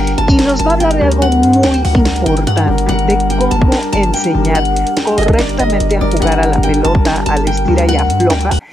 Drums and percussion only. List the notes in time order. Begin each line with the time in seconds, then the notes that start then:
0.07 closed hi-hat
0.18 closed hi-hat
0.28 kick
0.39 snare, closed hi-hat
0.49 closed hi-hat
0.59 closed hi-hat
0.70 closed hi-hat
0.80 closed hi-hat
0.91 closed hi-hat
1.12 closed hi-hat
1.22 closed hi-hat
1.32 closed hi-hat
1.43 closed hi-hat
1.53 closed hi-hat
1.63 snare, closed hi-hat
1.74 closed hi-hat
1.85 open hi-hat
1.95 kick
2.05 snare, closed hi-hat
2.16 closed hi-hat
2.26 closed hi-hat
2.37 closed hi-hat
2.47 closed hi-hat
2.57 closed hi-hat
2.78 closed hi-hat
2.89 closed hi-hat
2.99 closed hi-hat
3.10 closed hi-hat
3.20 closed hi-hat
3.30 closed hi-hat
3.41 closed hi-hat
3.51 closed hi-hat
3.62 kick
3.72 snare, closed hi-hat
3.83 closed hi-hat
3.93 closed hi-hat
4.03 closed hi-hat
4.14 closed hi-hat
4.24 closed hi-hat
4.45 closed hi-hat
4.55 closed hi-hat
4.65 closed hi-hat
4.76 closed hi-hat
4.87 closed hi-hat
4.97 snare, closed hi-hat
5.07 closed hi-hat
5.18 closed hi-hat, open hi-hat
5.23 closed hi-hat
5.28 kick, closed hi-hat
5.33 closed hi-hat
5.39 snare, closed hi-hat
5.49 closed hi-hat
5.59 closed hi-hat
5.70 closed hi-hat
5.80 closed hi-hat
5.91 closed hi-hat
6.11 closed hi-hat
6.17 closed hi-hat
6.22 closed hi-hat
6.27 closed hi-hat
6.32 closed hi-hat
6.43 closed hi-hat
6.53 closed hi-hat
6.63 closed hi-hat
6.74 closed hi-hat
6.85 closed hi-hat
6.95 kick
7.05 snare, closed hi-hat
7.16 closed hi-hat
7.26 closed hi-hat
7.37 closed hi-hat
7.47 closed hi-hat
7.57 closed hi-hat
7.78 closed hi-hat
7.89 closed hi-hat
7.99 closed hi-hat
8.10 closed hi-hat
8.20 closed hi-hat
8.30 snare, closed hi-hat
8.41 closed hi-hat
8.51 open hi-hat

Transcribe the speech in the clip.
y nos va a hablar de algo muy importante, de cómo enseñar correctamente a jugar a la pelota, al estira y afloja.